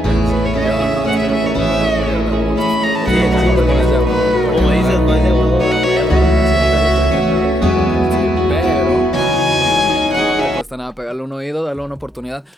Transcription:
<<
  \new Staff \with { instrumentName = "Violin" } { \time 3/4 \key a \lydian \tempo 4 = 119 r8 b'16 cis''16 e''4 fis''16 e''16 e''16 cis''16 | e''4 r4 b''8 ais''16 a''16 | fis''16 cis''16 fis''16 cis''16 b'16 gis'16 b'8 b'4 | r2 cis''16 fis''16 cis''16 e''16 |
e''2. | r2. | gis''2 fis''8 e''8 | }
  \new Staff \with { instrumentName = "Harmonium" } { \time 3/4 \key a \lydian << { cis''2.~ | cis''2. | b'2.~ | b'2. |
cis''2. | <e'' gis''>2. | <cis'' gis''>2. | } \\ { gis''2.~ | gis''2. | dis'2.~ | dis'2. |
fis'2.~ | fis'2. | dis''2. | } >> }
  \new Staff \with { instrumentName = "Clean electric guitar" } { \time 3/4 \key a \lydian <e gis'>8 a8 cis'8 gis'8 cis'8 a8 | <e gis'>8 a8 cis'8 gis'8 cis'8 a8 | <fis fis'>8 a8 dis'8 fis'8 dis'8 a8 | <fis fis'>8 a8 dis'8 fis'8 dis'8 a8 |
<e fis'>8 a8 cis'8 fis'8 cis'8 a8 | <fis gis'>8 b8 e'8 fis'16 gis'16 e'8 b8 | e8 dis'8 gis8 dis'8 gis'8 dis'8 | }
  \new Staff \with { instrumentName = "Steel-string acoustic guitar" } { \time 3/4 \key a \lydian <a cis' e' gis'>4 <a cis' e' gis'>8 <cis' e' gis'>8 <a cis' e' gis'>8 <cis' e' gis'>8 | <a cis' e' gis'>4 <a cis' e' gis'>8 <cis' e' gis'>8 <a cis' e' gis'>4 | <b, fis a dis' fis'>4 <fis a dis' fis'>4 <fis a dis' fis'>8 <a dis' fis'>8 | <b, fis a dis' fis'>4 <fis a dis' fis'>8 <a dis' fis'>8 <fis a dis' fis'>8 <a dis' fis'>8 |
<cis e a cis' fis'>4 <e a cis' fis'>8 <a cis' fis'>8 <e a cis' fis'>8 <a cis' fis'>8 | <e gis b e' fis'>4 <gis b e' fis'>8 <b e' fis'>8 <gis b e' fis'>8 <b e' fis'>8 | <cis e cis' dis' gis'>4 <e cis' dis' gis'>8 <cis' dis' gis'>8 <e cis' dis' gis'>8 <cis' dis' gis'>8 | }
  \new Staff \with { instrumentName = "Upright bass" } { \clef bass \time 3/4 \key a \lydian a,,2 r4 | a,,2 r4 | b,,2 r4 | b,,2 r4 |
cis,2 r4 | e,2 r4 | r2. | }
>>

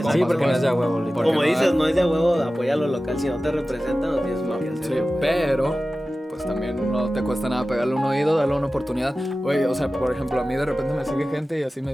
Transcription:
\new Staff \with { instrumentName = "Felt piano" } { \time 6/8 \key bes \minor \tempo 4. = 53 << { r8 ees''8 des''8 bes'8 c''8 des''8 | bes'4 aes'8 bes'8 c''8 des''8 | bes'8 c''8 des''8 ees''4 ees''8 | c''4. r4. |
r8 ees''8 des''8 bes'8 c''8 des''8 | } \\ { bes,8 f8 des'4 des'8 f8 | bes,8 ges8 des'8 bes'8 des'8 ges8 | ees8 ges8 ees'8 bes'8 ees'8 ges8 | aes8 ees'8 c''8 aes''8 c''8 ees'8 |
ges8 des'8 bes'8 ges''8 bes'8 des'8 | } >> }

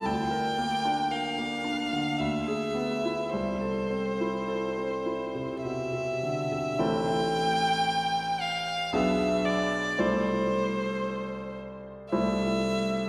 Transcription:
<<
  \new Staff \with { instrumentName = "Violin" } { \time 3/4 \key a \minor \tempo 4 = 56 g''4 f''4 e''4 | c''2 e''4 | g''4. f''8 e''8 d''8 | c''4. r8 e''4 | }
  \new Staff \with { instrumentName = "Grand piano" } { \time 3/4 \key a \minor d,16 bes'16 bes16 d'16 bes'16 bes16 d'16 d16 d,16 gis'16 b16 e'16 | c,16 a'16 c'16 e'16 a'16 c'16 e'16 c16 b,16 c16 d16 c16 | <a,, c' e' a'>2 <b,, b d' gis'>4 | <c, a e' c''>2 <c, a e' c''>4 | }
>>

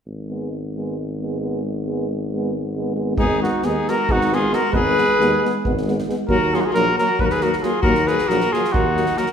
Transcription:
<<
  \new Staff \with { instrumentName = "Trumpet" } { \time 7/8 \key aes \minor \tempo 4 = 135 r2. r8 | r2. r8 | aes'8 ges'8 aes'8 bes'8 ges'8 aes'8 bes'8 | ces''2 r4. |
bes'8 aes'32 ges'32 aes'16 bes'8 bes'8 ces''32 bes'32 ces''16 bes'16. bes'32 aes'8 | bes'8 ces''8 bes'8 aes'8 ges'4 bes'8 | }
  \new Staff \with { instrumentName = "Alto saxophone" } { \time 7/8 \key aes \minor r2. r8 | r2. r8 | ees'8 ees'8 ees'8 ges'8 ees'8 f'8 ges'8 | aes'2 r4. |
ges'8 f'32 ees'32 f'16 ges'8 ges'8 ges'32 ges'32 aes'16 ges'16. ges'32 f'8 | ges'8 aes'8 ges'8 f'8 ees'4 ges'8 | }
  \new Staff \with { instrumentName = "Euphonium" } { \time 7/8 \key aes \minor r8 ces'8 r8 ces'8 r8 ces'8 ces'8 | r8 ces'8 r8 ces'8 r8 ces'8 ces'8 | ces'8 ces'8 ces'8 ces'8 ces'8 ces'8 ces'8 | ces'8 ces'8 ces'8 ces'8 ces'8 ces'8 ces'8 |
bes8 bes8 bes8 bes8 bes8 bes8 bes8 | bes8 bes8 bes8 bes8 bes8 bes8 bes8 | }
  \new Staff \with { instrumentName = "Euphonium" } { \clef bass \time 7/8 \key aes \minor r8 aes8 r8 aes8 r8 aes8 aes8 | r8 aes8 r8 aes8 r8 aes8 aes8 | aes8 aes8 aes8 aes8 aes8 aes8 aes8 | aes8 aes8 aes8 aes8 aes8 aes8 aes8 |
ges8 ges8 ges8 ges8 ges8 ges8 ges8 | ges8 ges8 ges8 ges8 ges8 ges8 ges8 | }
  \new Staff \with { instrumentName = "Tuba" } { \clef bass \time 7/8 \key aes \minor aes,,2.~ aes,,8~ | aes,,2.~ aes,,8 | aes,,4 ees,8 r8 aes,,4. | aes,,4 ees,8 r8 aes,,4. |
ees,4 bes,,8 r8 ees,4. | ees,4 bes,,8 r8 ees,4. | }
  \new DrumStaff \with { instrumentName = "Drums" } \drummode { \time 7/8 r4 r4 r4. | r4 r4 r4. | bd8 sn8 sn8 sn8 bd16 sn16 sn8 sn8 | bd8 sn8 sn8 sn8 bd16 sn16 sn16 sn16 sn8 |
bd8 sn8 sn8 sn8 bd16 sn16 sn16 sn16 sn8 | bd16 sn16 sn16 sn16 sn16 sn16 sn16 sn16 bd8 sn16 sn16 sn16 sn16 | }
>>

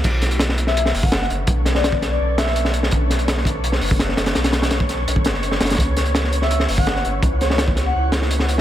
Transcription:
<<
  \new Staff \with { instrumentName = "Synth texture" } { \time 4/4 \key b \minor \tempo 4 = 167 <cis'' cis'''>1~ | <cis'' cis'''>1~ | <cis'' cis'''>1~ | <cis'' cis'''>1~ |
<cis'' cis'''>1~ | <cis'' cis'''>1 | }
  \new Staff \with { instrumentName = "Soft synth lead" } { \time 4/4 \key b \minor r4. r16 e''8 r8 fis''8 r8. | r8. d''8 r8 d''8 r16 e''8. r8. | r1 | r1 |
r4. r16 e''8 r8 fis''8 r8. | r8 cis''8 r8. fis''8 r4. r16 | }
  \new Staff \with { instrumentName = "Ambient pad" } { \time 4/4 \key b \minor << { <cis' b'>1~ | <cis' b'>1~ | <cis' b'>1~ | <cis' b'>1~ |
<cis' b'>1~ | <cis' b'>1 | } \\ { <d' a'>1~ | <d' a'>1~ | <d' a'>1~ | <d' a'>1 |
<e' g'>1~ | <e' g'>1 | } >> }
  \new Staff \with { instrumentName = "Sub bass" } { \clef bass \time 4/4 \key b \minor b,,2~ b,,8 fis,,4 fis,,8 | b,,2 b,,2 | b,,2~ b,,8 fis,,4 fis,,8 | b,,2 b,,8 fis,,4 fis,,8 |
cis,2~ cis,8 g,,4 g,,8 | cis,2 cis,2 | }
  \new DrumStaff \with { instrumentName = "Drums" } \drummode { \time 4/4 <cymc hh bd>8 <hh sn>16 hh16 <hh sn>16 sn16 hh16 sn16 hh16 sn16 hho16 bd16 <hh sn>16 sn16 hh8 | <hh bd>8 <hh sn>16 sn16 <hh sn>16 bd16 <hh sn>8 r8 <hh sn>16 sn16 hh16 sn16 hh16 sn16 | <hh bd>8 <hh sn>16 hh16 <hh sn>16 sn16 <hh bd>8 hh16 sn16 hho16 bd16 <hh sn>16 sn16 <hh sn>16 <hh sn>16 | <hh sn>16 <hh sn>16 <hh sn>16 <hh sn>16 <hh sn>16 bd16 <hh sn>8 hh16 bd16 <hh sn>16 sn16 hh16 sn16 <hh sn>32 <hh sn>32 <hh sn>32 <hh sn>32 |
<hh bd>8 <hh sn>16 hh16 <hh sn>16 sn16 hh16 sn16 hh16 sn16 hho16 bd16 <hh sn>16 sn16 hh8 | <hh bd>8 <hh sn>16 sn16 <hh sn>16 bd16 <hh sn>8 r8 <hh sn>16 sn16 hh16 sn16 hh8 | }
>>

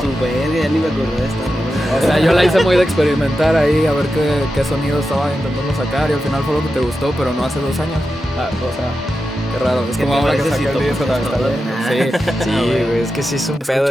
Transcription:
<<
  \new Staff \with { instrumentName = "Overdriven electric guitar" } { \time 4/4 \key a \major \tempo 4 = 106 <a cis' e' a' cis''>8 <cis' e' a' cis''>16 <e' a' cis''>16 <a cis' e' a' cis''>16 <e' a' cis''>8 <e' a' cis''>8 <e' a' cis''>16 <cis' e' a' cis''>8 <a cis' e' a' cis''>8 <cis' e' a' cis''>16 <e' a' cis''>16 | <a cis' e' a' cis''>8 <cis' e' a' cis''>16 <e' a' cis''>16 <a cis' e' a' cis''>16 <e' a' cis''>8 <e' a' cis''>8 <e' a' cis''>16 <cis' e' a' cis''>8 <a cis' e' a' cis''>8 <cis' e' a' cis''>16 <e' a' cis''>16 | <a cis' e' a' cis''>8 <cis' e' a' cis''>16 <e' a' cis''>16 <a cis' e' a' cis''>16 <e' a' cis''>8 <e' a' cis''>8 <e' a' cis''>16 <cis' e' a' cis''>8 <a cis' e' a' cis''>8 <cis' e' a' cis''>16 <e' a' cis''>16 | <e gis b e' gis' d''>8 <b e' gis' d''>16 <b e' gis' d''>16 <e gis b e' gis' d''>16 <b e' gis' d''>8 <b e' gis' d''>8 <b e' gis' d''>16 <b e' gis' d''>8 <e gis b e' gis' d''>8 <b e' gis' d''>16 <b e' gis' d''>16 |
<a cis' e' a' cis''>8 <cis' e' a' cis''>16 <e' a' cis''>16 <a cis' e' a' cis''>16 <e' a' cis''>8 <e' a' cis''>8 <e' a' cis''>16 <cis' e' a' cis''>8 <a cis' e' a' cis''>8 <cis' e' a' cis''>16 <e' a' cis''>16 | <a, e a cis' e'>16 r4 r16 <a, e a cis' e'>2~ <a, e a cis' e'>8 | }
  \new Staff \with { instrumentName = "Overdriven electric guitar" } { \time 4/4 \key a \major <a cis' e' a' cis''>16 <e' a' cis''>8 <e' a' cis''>16 <a cis' e' a' cis''>8 <cis' e' a' cis''>16 <e' a' cis''>8 <e' a' cis''>16 <cis' e' a' cis''>16 <e' a' cis''>16 <a cis' e' a' cis''>8 <cis' e' a' cis''>16 <e' a' cis''>16 | <a cis' e' a' cis''>16 <e' a' cis''>8 <e' a' cis''>16 <a cis' e' a' cis''>8 <cis' e' a' cis''>16 <e' a' cis''>8 <e' a' cis''>16 <cis' e' a' cis''>16 <e' a' cis''>16 <a cis' e' a' cis''>8 <cis' e' a' cis''>16 <e' a' cis''>16 | <a cis' e' a' cis''>16 <e' a' cis''>8 <e' a' cis''>16 <a cis' e' a' cis''>8 <cis' e' a' cis''>16 <e' a' cis''>8 <e' a' cis''>16 <cis' e' a' cis''>16 <e' a' cis''>16 <a cis' e' a' cis''>8 <cis' e' a' cis''>16 <e' a' cis''>16 | <e gis b e' gis' d''>16 <b e' gis' d''>8 <b e' gis' d''>16 <e gis b e' gis' d''>8 <b e' gis' d''>16 <b e' gis' d''>8 <b e' gis' d''>16 <b e' gis' d''>16 <b e' gis' d''>16 <e gis b e' gis' d''>8 <b e' gis' d''>16 <b e' gis' d''>16 |
<a cis' e' a' cis''>16 <e' a' cis''>8 <e' a' cis''>16 <a cis' e' a' cis''>8 <cis' e' a' cis''>16 <e' a' cis''>8 <e' a' cis''>16 <cis' e' a' cis''>16 <e' a' cis''>16 <a cis' e' a' cis''>8 <cis' e' a' cis''>16 <e' a' cis''>16 | <a, e a cis' e'>16 r4 r16 <a, e a cis' e'>2~ <a, e a cis' e'>8 | }
  \new Staff \with { instrumentName = "Overdriven electric guitar" } { \clef bass \time 4/4 \key a \major <a, e a>4 <a, e a>8 <a, e a>8 <a, e a>4 <a, e a>8 <a, e a>8 | r1 | r1 | r1 |
r1 | r1 | }
  \new Staff \with { instrumentName = "Picked electric bass" } { \clef bass \time 4/4 \key a \major a,,8 a,,8 fis,8 a,,8 a,,8 a,,8 a,,8 a,,8 | a,,8 a,,8 fis,8 a,,8 a,,8 a,,8 a,,8 a,,8 | a,,8 a,,8 fis,8 a,,8 a,,8 a,,8 a,,8 dis,8 | e,,8 e,,8 d,8 e,,8 e,,8 e,,8 e,,8 e,,8 |
a,,8 a,,8 fis,8 a,,8 a,,8 a,,8 a,,8 a,,8 | a,,8 r4 a,,2~ a,,8 | }
  \new DrumStaff \with { instrumentName = "Drums" } \drummode { \time 4/4 <hho bd>4 <hho sn>4 <hho bd>8 bd8 <hho sn>4 | <hho bd>4 <hho sn>4 <hho bd>8 bd8 <hho sn>4 | <hho bd>4 <hho sn>4 <hho bd>8 bd8 <hho sn>4 | <hho bd>4 <hho sn>4 <hho bd>8 bd8 <hho sn>4 |
<hho bd>4 <hho sn>4 <bd sn>16 sn16 sn16 sn16 sn16 sn16 sn16 sn16 | <bd sn>4 r8 <cymc bd>8 r4 r4 | }
>>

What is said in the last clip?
tu verga, ya ni me acordé de esta rola. O sea, yo la hice muy de experimentar ahí, a ver qué, qué sonido estaba intentando sacar y al final fue lo que te gustó, pero no hace dos años. Ah, o sea, qué raro. Es ¿Qué como ahora que si saqué el disco, también esto, está bien. Sí. Sí, Ah, güey. es que sí es un pedo.